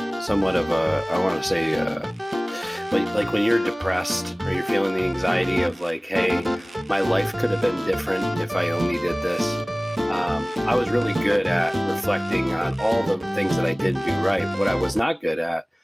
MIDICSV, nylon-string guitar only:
0, 0, Header, 1, 2, 480
1, 0, Start_track
1, 0, Tempo, 294118
1, 1394, Time_signature, 4, 2, 24, 8
1, 24473, End_track
2, 0, Start_track
2, 0, Title_t, "Nylon-string guitar"
2, 0, Program_c, 0, 24
2, 0, Note_on_c, 0, 58, 68
2, 0, Note_on_c, 0, 62, 64
2, 0, Note_on_c, 0, 67, 73
2, 287, Note_off_c, 0, 58, 0
2, 288, Note_off_c, 0, 62, 0
2, 292, Note_off_c, 0, 67, 0
2, 899, Note_on_c, 0, 58, 64
2, 910, Note_on_c, 0, 62, 60
2, 925, Note_on_c, 0, 67, 71
2, 1244, Note_off_c, 0, 58, 0
2, 1247, Note_off_c, 0, 62, 0
2, 1256, Note_off_c, 0, 67, 0
2, 1857, Note_on_c, 0, 58, 82
2, 1864, Note_on_c, 0, 62, 74
2, 1872, Note_on_c, 0, 67, 86
2, 2203, Note_off_c, 0, 58, 0
2, 2205, Note_off_c, 0, 62, 0
2, 2210, Note_off_c, 0, 67, 0
2, 2823, Note_on_c, 0, 58, 76
2, 2833, Note_on_c, 0, 62, 68
2, 2842, Note_on_c, 0, 67, 83
2, 3166, Note_off_c, 0, 58, 0
2, 3171, Note_off_c, 0, 62, 0
2, 3176, Note_off_c, 0, 67, 0
2, 3792, Note_on_c, 0, 58, 66
2, 3798, Note_on_c, 0, 62, 62
2, 3802, Note_on_c, 0, 65, 73
2, 4132, Note_off_c, 0, 58, 0
2, 4133, Note_off_c, 0, 62, 0
2, 4136, Note_off_c, 0, 65, 0
2, 4777, Note_on_c, 0, 58, 68
2, 4784, Note_on_c, 0, 62, 60
2, 4788, Note_on_c, 0, 65, 69
2, 5105, Note_off_c, 0, 58, 0
2, 5105, Note_off_c, 0, 62, 0
2, 5110, Note_off_c, 0, 65, 0
2, 5707, Note_on_c, 0, 58, 75
2, 5722, Note_on_c, 0, 62, 73
2, 5736, Note_on_c, 0, 65, 89
2, 6050, Note_off_c, 0, 58, 0
2, 6057, Note_off_c, 0, 62, 0
2, 6064, Note_off_c, 0, 65, 0
2, 6686, Note_on_c, 0, 58, 74
2, 6698, Note_on_c, 0, 62, 73
2, 6702, Note_on_c, 0, 65, 80
2, 7021, Note_off_c, 0, 58, 0
2, 7023, Note_off_c, 0, 62, 0
2, 7028, Note_off_c, 0, 65, 0
2, 7639, Note_on_c, 0, 57, 69
2, 7646, Note_on_c, 0, 65, 78
2, 7648, Note_on_c, 0, 60, 62
2, 7977, Note_off_c, 0, 57, 0
2, 7980, Note_off_c, 0, 65, 0
2, 7981, Note_off_c, 0, 60, 0
2, 8599, Note_on_c, 0, 57, 67
2, 8607, Note_on_c, 0, 60, 60
2, 8617, Note_on_c, 0, 65, 68
2, 8937, Note_off_c, 0, 57, 0
2, 8942, Note_off_c, 0, 60, 0
2, 8944, Note_off_c, 0, 65, 0
2, 9074, Note_on_c, 0, 57, 88
2, 9076, Note_on_c, 0, 60, 86
2, 9087, Note_on_c, 0, 65, 85
2, 9231, Note_off_c, 0, 60, 0
2, 9233, Note_off_c, 0, 57, 0
2, 9234, Note_off_c, 0, 65, 0
2, 10060, Note_on_c, 0, 60, 84
2, 10061, Note_on_c, 0, 57, 83
2, 10066, Note_on_c, 0, 65, 80
2, 10207, Note_off_c, 0, 60, 0
2, 10208, Note_off_c, 0, 57, 0
2, 10209, Note_off_c, 0, 65, 0
2, 10276, Note_on_c, 0, 60, 80
2, 10286, Note_on_c, 0, 65, 90
2, 10291, Note_on_c, 0, 57, 85
2, 10433, Note_off_c, 0, 60, 0
2, 10437, Note_off_c, 0, 65, 0
2, 10442, Note_off_c, 0, 57, 0
2, 10531, Note_on_c, 0, 57, 84
2, 10536, Note_on_c, 0, 60, 89
2, 10536, Note_on_c, 0, 65, 87
2, 10682, Note_off_c, 0, 65, 0
2, 10683, Note_off_c, 0, 57, 0
2, 10684, Note_off_c, 0, 60, 0
2, 11505, Note_on_c, 0, 57, 71
2, 11513, Note_on_c, 0, 65, 75
2, 11516, Note_on_c, 0, 62, 64
2, 11832, Note_off_c, 0, 57, 0
2, 11833, Note_off_c, 0, 65, 0
2, 11836, Note_off_c, 0, 62, 0
2, 12430, Note_on_c, 0, 57, 66
2, 12437, Note_on_c, 0, 62, 61
2, 12447, Note_on_c, 0, 65, 73
2, 12773, Note_off_c, 0, 57, 0
2, 12777, Note_off_c, 0, 62, 0
2, 12782, Note_off_c, 0, 65, 0
2, 13425, Note_on_c, 0, 57, 72
2, 13427, Note_on_c, 0, 62, 64
2, 13437, Note_on_c, 0, 65, 77
2, 13748, Note_off_c, 0, 62, 0
2, 13751, Note_off_c, 0, 57, 0
2, 13756, Note_off_c, 0, 65, 0
2, 14365, Note_on_c, 0, 57, 68
2, 14373, Note_on_c, 0, 62, 63
2, 14382, Note_on_c, 0, 65, 76
2, 14700, Note_off_c, 0, 57, 0
2, 14704, Note_off_c, 0, 62, 0
2, 14708, Note_off_c, 0, 65, 0
2, 15321, Note_on_c, 0, 57, 73
2, 15330, Note_on_c, 0, 62, 66
2, 15338, Note_on_c, 0, 65, 80
2, 15658, Note_off_c, 0, 57, 0
2, 15664, Note_off_c, 0, 62, 0
2, 15664, Note_off_c, 0, 65, 0
2, 16288, Note_on_c, 0, 62, 61
2, 16291, Note_on_c, 0, 57, 72
2, 16301, Note_on_c, 0, 65, 78
2, 16619, Note_off_c, 0, 62, 0
2, 16623, Note_off_c, 0, 57, 0
2, 16627, Note_off_c, 0, 65, 0
2, 17228, Note_on_c, 0, 62, 63
2, 17229, Note_on_c, 0, 57, 68
2, 17245, Note_on_c, 0, 65, 79
2, 17569, Note_off_c, 0, 62, 0
2, 17571, Note_off_c, 0, 57, 0
2, 17578, Note_off_c, 0, 65, 0
2, 18197, Note_on_c, 0, 57, 64
2, 18203, Note_on_c, 0, 62, 62
2, 18218, Note_on_c, 0, 65, 77
2, 18534, Note_off_c, 0, 57, 0
2, 18536, Note_off_c, 0, 62, 0
2, 18544, Note_off_c, 0, 65, 0
2, 19158, Note_on_c, 0, 55, 67
2, 19159, Note_on_c, 0, 60, 68
2, 19175, Note_on_c, 0, 64, 79
2, 19493, Note_off_c, 0, 55, 0
2, 19493, Note_off_c, 0, 60, 0
2, 19502, Note_off_c, 0, 64, 0
2, 20094, Note_on_c, 0, 55, 67
2, 20100, Note_on_c, 0, 60, 66
2, 20106, Note_on_c, 0, 64, 75
2, 20441, Note_off_c, 0, 55, 0
2, 20444, Note_off_c, 0, 60, 0
2, 20445, Note_off_c, 0, 64, 0
2, 21075, Note_on_c, 0, 55, 73
2, 21079, Note_on_c, 0, 60, 67
2, 21084, Note_on_c, 0, 64, 83
2, 21410, Note_off_c, 0, 55, 0
2, 21411, Note_off_c, 0, 60, 0
2, 21414, Note_off_c, 0, 64, 0
2, 22015, Note_on_c, 0, 55, 71
2, 22026, Note_on_c, 0, 60, 65
2, 22040, Note_on_c, 0, 64, 77
2, 22359, Note_off_c, 0, 55, 0
2, 22364, Note_off_c, 0, 60, 0
2, 22371, Note_off_c, 0, 64, 0
2, 22976, Note_on_c, 0, 55, 76
2, 22983, Note_on_c, 0, 60, 66
2, 22994, Note_on_c, 0, 64, 81
2, 23318, Note_off_c, 0, 55, 0
2, 23323, Note_off_c, 0, 60, 0
2, 23325, Note_off_c, 0, 64, 0
2, 23951, Note_on_c, 0, 55, 72
2, 23962, Note_on_c, 0, 60, 63
2, 23968, Note_on_c, 0, 64, 78
2, 24286, Note_off_c, 0, 55, 0
2, 24288, Note_off_c, 0, 64, 0
2, 24289, Note_off_c, 0, 60, 0
2, 24473, End_track
0, 0, End_of_file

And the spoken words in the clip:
somewhat of a I want to say uh like like when you're depressed or you're feeling the anxiety of like, hey, my life could have been different if I only did this. um, I was really good at reflecting on all the things that I didn't do right. What I was not good at